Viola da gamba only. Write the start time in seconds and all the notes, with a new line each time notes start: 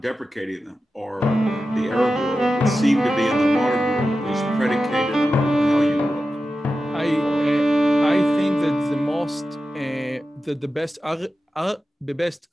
1.22 A3
1.46 G3
1.69 A3
1.93 B3
2.16 C4
2.39 B3
2.63 A3
2.67 G3
2.77 A3
2.97 B3
3.10 C4
3.32 D4
3.55 B3
4.01 A3
4.24 G3
4.47 A3
4.68 B3
4.91 C4
5.13 D4
5.36 D4
6.64 D4